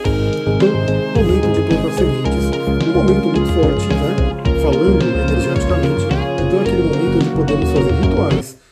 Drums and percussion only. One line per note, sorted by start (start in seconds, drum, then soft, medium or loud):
0.05 kick loud
0.05 closed hi-hat medium
0.05 crash loud
0.33 closed hi-hat medium
0.60 snare loud
0.60 closed hi-hat medium
0.88 closed hi-hat medium
1.15 kick loud
1.15 closed hi-hat medium
1.29 mid tom medium
1.43 closed hi-hat medium
1.57 mid tom medium
1.70 snare loud
1.70 closed hi-hat medium
1.98 closed hi-hat medium
1.98 cowbell medium
2.25 closed hi-hat medium
2.53 closed hi-hat medium
2.80 snare loud
2.80 closed hi-hat medium
3.08 closed hi-hat medium
3.36 closed hi-hat medium
3.49 mid tom loud
3.63 kick loud
3.63 closed hi-hat medium
3.77 mid tom medium
3.90 snare loud
3.90 closed hi-hat medium
4.18 kick loud
4.18 closed hi-hat medium
4.18 cowbell medium
4.46 kick loud
4.46 closed hi-hat medium
4.73 closed hi-hat medium
5.01 snare loud
5.01 closed hi-hat medium
5.28 closed hi-hat medium
5.56 kick loud
5.56 closed hi-hat medium
5.69 mid tom loud
5.83 closed hi-hat medium
5.97 mid tom medium
6.11 snare loud
6.11 closed hi-hat medium
6.38 closed hi-hat medium
6.38 cowbell medium
6.66 closed hi-hat medium
6.93 closed hi-hat medium
6.93 cowbell medium
7.21 snare loud
7.21 closed hi-hat medium
7.48 closed hi-hat medium
7.62 mid tom loud
7.76 closed hi-hat medium
7.90 mid tom loud
8.03 kick loud
8.03 closed hi-hat medium
8.17 mid tom medium
8.31 snare loud
8.31 closed hi-hat medium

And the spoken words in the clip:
Então, momento de plantar sementes, um momento muito forte, né? Falando energeticamente. Então é aquele momento onde podemos fazer rituais.